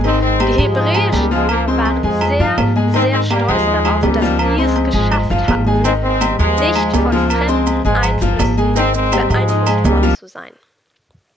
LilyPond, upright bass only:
\new Staff \with { instrumentName = "Upright bass" } { \clef bass \time 4/4 \key aes \major \tempo 4 = 165 aes,,4. aes,4. des,4~ | des,4. f,4 g,8 aes,4~ | aes,4. ees,4. des,4~ | des,4. aes,,4 g,,8 aes,,4~ |
aes,,4. ees,4. des,4~ | des,4. aes,,4 g,,8 aes,,4~ | aes,,4. aes,4. des,4 | }